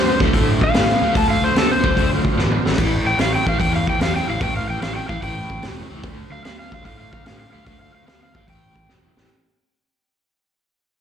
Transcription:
Already playing: D2 D3 F#3 B3 D4 F4 C5
0.20 D2 D3 A3, kick, snare
0.33 A2 D3 A3, kick, open hi-hat
0.61 F5, kick
0.74 A2 D3 B3, snare, open hi-hat
0.89 snare
1.02 D2 D3 A3
1.15 D2 D3 A3 A5, kick, open hi-hat
1.30 F5
1.42 D2 C5
1.54 D2 D3 B3 A4, snare, open hi-hat
1.71 C5
1.84 D2 D3 A3, kick
1.97 D2 D3 A3, kick, open hi-hat
2.24 D2, kick
2.37 A1 D3 B3, snare
2.52 mid tom
2.65 G#1 D3 A3, snare
2.73 snare
2.77 A1 A2 E3 A#3 D4 G#4 C#5, kick, open hi-hat, crash
2.92 A3 C#4 G4 C5
3.05 A1 G5
3.18 A1 A2 F#3 F5, snare, open hi-hat
3.35 G5
3.46 A1 A2 E3 F5, kick
3.60 E2 A2 E3 G5, kick, open hi-hat
3.76 F5
3.87 G5, kick
4.00 E2 A2 F#3 F5, snare, open hi-hat
4.16 G5
4.28 A1 A2 E3 F5
4.40 A1 A2 E3 G5, kick, open hi-hat
4.57 F5
4.69 A1 G5
4.81 A1 A2 F#3 F5, snare, open hi-hat
4.96 G5
5.09 A1 A2 E3 F5, kick
5.22 A1 A2 E3 G5, kick, open hi-hat
5.50 A1, kick
5.63 E1 A2 F#3, snare, open hi-hat
5.90 C#2 A2 E3
6.03 D2 D3 F#3 A3 D4 F4 C5, kick, open hi-hat
6.31 D2 F5
6.44 D2 D3 B3 F5, snare, open hi-hat
6.59 F5
6.72 D2 D3 A3 F5, kick
6.85 A2 D3 A3 F5, kick, open hi-hat
7.00 F5
7.13 F5, kick
7.25 A2 D3 B3 F5, snare, open hi-hat
7.40 F5
7.53 D2 D3 A3 F5
7.66 D2 D3 A3 F5, kick, open hi-hat
7.81 F5
7.95 D2 F5
8.07 D2 D3 B3 F5, snare, open hi-hat
8.23 F5
8.35 G#1 D3 A3 F5, kick
8.47 A1 A2 E3 A3 C#4 G4 C5 G5, kick, open hi-hat
8.76 A1, kick
8.89 E1 A2 F#3, snare
9.17 A1 A2 E3, snare
9.24 snare

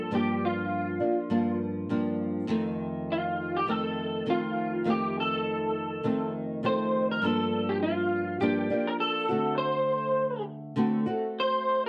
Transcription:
Already playing: F3 A#3 D4 A4
0.11 G2 F3 A#3 D4 G4
0.45 F4
1.00 F3 A#3 D4
1.30 G2 F3 A#3 D4
1.89 G2 F3 A#3 D4
2.47 F2 D#3 A3 C4
3.12 F4
3.57 G4
3.67 F2 D#3 A3 C4 A4
4.26 F2 D#3 A3 C4
4.30 F4
4.84 F2 D#3 A3 C4
4.90 G4
5.20 A4
6.03 F2 D#3 A3 C4
6.63 F2 D#3 A3 C4 C5
7.11 A#4
7.22 G2 F3 A#3 D4 A4
7.69 G4
7.83 F4
8.40 G2 F3 A#3 D4 G4
8.70 F3 A#3 D4
8.87 A#4
9.00 A4
9.29 D3 A3 C4 F#4
9.58 C5
10.76 D3 A3 C4 F#4
11.06 A3 C4 F#4
11.40 C5

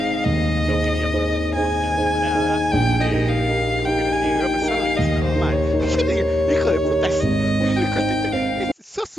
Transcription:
Already playing: D#4 G#4 C5 F5
0.24 D#2 D#5
0.67 D#4 G#4 C5
1.13 D#4 G#4 C5
1.55 D#4 G#4 C5 G#5
1.97 D#4 G#4 C5
2.35 D#4 G#4 C5
2.72 A#1 G5
3.01 D#5
3.11 D#4 G4 A#4
3.28 F5
3.49 D#4 G4 A#4
3.85 D#4 G4 A#4 G5
4.12 G#5
4.24 D#4 G4 A#4
4.41 G5
4.61 D#4 G4 A#4
4.68 F5
4.97 D#2 D#5
5.24 C5
5.35 D#4 G4 A#4
5.52 C#5
5.73 D#4 G4 A#4
5.80 C5
6.08 D#4 G4 A#4 C#5
6.48 D#4 G4 A#4
6.84 D#4 G4 A#4
7.20 G#1 D#5
7.60 C4 D#4 C5
7.77 G5
7.96 C4 D#4 C5
8.32 C4 D#4 C5 F5
8.69 C4

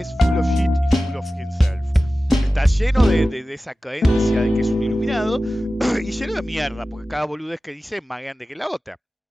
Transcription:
Already playing: B1 F#3 G3 D4 E5
0.20 C#2 F3 B3 D#4 F5, kick, closed hi-hat
0.56 closed hi-hat, shaker
0.91 F2, snare, closed hi-hat
1.25 shaker
1.61 C#2, kick, closed hi-hat
1.95 kick, shaker
2.30 G1, snare, closed hi-hat
2.65 kick, shaker
2.97 A1 A3 C4 E4, kick
3.02 G4 B4, snare
4.02 A1 A3 C4 E4, kick, crash
4.07 G4 B4

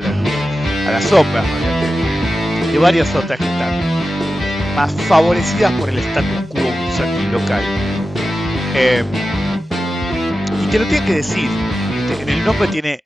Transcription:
0.06 G1 G2
0.25 D2 D3 D4, snare, open hi-hat
0.64 G2 G3 G4, kick, open hi-hat
1.04 G1 G2 G3, snare, open hi-hat
1.43 D2 D3 D4, kick, open hi-hat
1.62 E2 E3 E4, kick
1.82 snare, open hi-hat
2.02 G1 G2 G3, kick
2.22 A1 A2 A3, kick, open hi-hat
2.62 E2 E3 E4, snare, open hi-hat
3.01 G1 G2 G3, kick, crash
3.21 muted distorted electric guitar stroke, muted picked electric bass stroke
3.40 F2 F3 F4, snare, open hi-hat
3.71 kick
3.81 E2 E3 E4, kick, open hi-hat
4.00 G1 G2 G3
4.21 snare, open hi-hat
4.39 G2 G3 G4, kick
4.59 G1 G2 G3, kick, open hi-hat
4.78 G1 G2
4.98 A1 A2 A3, snare, open hi-hat
5.29 kick
5.38 G1 G2 G3, kick, open hi-hat
5.57 B1 B2 B3
5.77 G1 G2, snare, open hi-hat
5.97 A1 A2 A3, kick
6.16 G1 G2 G3, kick, open hi-hat
6.36 muted distorted electric guitar stroke, muted picked electric bass stroke
6.56 F2 F3 F4, snare, open hi-hat
6.88 kick
6.96 E2 E3 E4, kick, open hi-hat
7.17 G1 G2 G3
7.36 snare, open hi-hat
7.56 G2 G3 G4, kick
7.76 G1 G2 G3, kick, open hi-hat
7.95 G1 G2
8.15 A1 A2 A3, snare, open hi-hat
8.45 kick
8.54 G1 G2 G3, kick, open hi-hat
8.74 B1 B2 B3
8.94 G1 G2, snare
9.13 A1 A2 A3, snare
9.32 G1 G2 G3, kick, open hi-hat
9.52 muted picked electric bass stroke, muted distorted electric guitar stroke
9.71 F2 F3 F4, snare, open hi-hat
10.02 kick
10.11 E2 E3 E4, kick, open hi-hat
10.30 G1 G2 G3
10.52 snare, open hi-hat
10.69 G2 G3 G4, kick
10.90 G1 G2 G3, kick, open hi-hat
11.09 G1 G2
11.29 A1 A2 A3, snare, open hi-hat
11.61 kick
11.69 G1 G2 G3, kick, open hi-hat
11.89 B1 B2 B3
12.08 G1 G2, snare, open hi-hat
12.28 A1 A2 A3, kick
12.47 G1 G2 G3, kick, open hi-hat
12.69 muted distorted electric guitar stroke, muted picked electric bass stroke

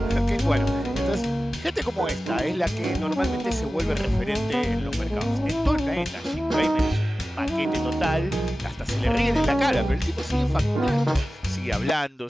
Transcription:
0.01 A#3
0.10 F#1, kick, ride
0.27 ride
0.38 G#1, kick, hi-hat pedal, ride
0.42 C#4
0.55 G#3 C#4 F#4 A#4, ride
0.66 A#1, kick, ride
0.85 B3, ride
0.95 B1 G#3 C#4 F#4 C#5, kick, hi-hat pedal, ride
1.13 A#3, ride
1.23 C#2, kick, ride
1.52 D#2, kick, hi-hat pedal, ride
1.81 E2, kick, ride
1.97 A#3 D#4 G#4 B4
2.09 F#2, kick, hi-hat pedal, ride
2.25 D#3 G#3 C#4 E4 F4, ride
2.38 B2 D#4, kick, ride
2.58 F#3
2.66 G#2, kick, hi-hat pedal, ride
2.71 A3
2.83 D#3 G#3 C#4 F#4, snare, ride
2.94 F#2, kick, ride
2.99 D#4
3.12 C#4, ride
3.22 D#2 D#3 G#3 C#4 F#4, kick, hi-hat pedal, ride
3.28 B3
3.39 muted upright bass stroke, ride
3.44 A#3
3.51 B1, kick, ride
3.55 A3
3.68 F#3, muted upright bass stroke
3.79 F#1 G#3, kick, hi-hat pedal, ride
3.97 G3, ride
4.07 A1 F#3, kick
4.14 F#1
4.26 D1 G#3
4.35 G#1 A3, kick, hi-hat pedal, ride
4.50 B3, muted upright bass stroke, ride
4.63 F#1 A#3, kick, ride
4.81 C#3
4.92 A#1 E3, kick, hi-hat pedal, ride
5.10 G#3
5.21 G#1 A#3, kick, ride
5.39 C#4
5.49 A1 E4, kick, hi-hat pedal, ride
5.66 D#4, kick
5.77 A#1 C#4, kick, ride
5.96 F3
6.05 F2, kick, hi-hat pedal, ride
6.16 snare
6.24 C#4, snare
6.33 D#2
6.37 E4
6.50 G3 B3 C#4 D#4 F#4, snare
6.61 G2, snare, hi-hat pedal
6.78 D#3 G#3 C#4 F#4, kick, crash
6.91 G#2, kick
7.19 F2, kick, hi-hat pedal, ride
7.38 C#4
7.47 F#2 E4, kick, ride
7.64 D#3 G#3 C#4 D#4 F#4
7.74 D#2, kick, hi-hat pedal, ride
7.92 ride
8.03 C#2 F3 A#3 D#4 G#4, kick, ride
8.31 B1 F3 A#3 D#4 G#4, kick, hi-hat pedal, ride
8.48 ride
8.59 A#1, kick, ride
8.69 G#1
8.77 F1
8.88 G#1, kick, snare, hi-hat pedal, ride
9.05 A#3, kick
9.16 F#1, kick, ride
9.26 snare
9.35 D#4, snare
9.44 A#1 G#3 C#4 F#4 A#4, kick, hi-hat pedal, ride
9.48 C#4
9.72 B1 G3 B3 C#4 G4, kick, ride
9.90 kick
10.01 D#2, kick, hi-hat pedal, ride
10.18 snare, ride
10.30 C#2 B3, kick, ride
10.49 D#3
10.58 G#2 G#3, kick, hi-hat pedal, ride
10.75 D#3 G#3 B3 C#4 F4
10.87 C#3 A#3, kick, ride
10.97 snare
11.06 D#3, snare
11.15 kick, hi-hat pedal, crash, ride
11.43 F#2, kick, ride
11.71 B1, kick, hi-hat pedal, ride
11.88 C#3 E3

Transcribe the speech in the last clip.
¿ok? Bueno, entonces, gente como esta es la que normalmente se vuelve referente en los mercados. En todo el planeta, Jim Cramer es un paquete total, hasta se le ríen en la cara, pero el tipo sigue facturando, sigue hablando,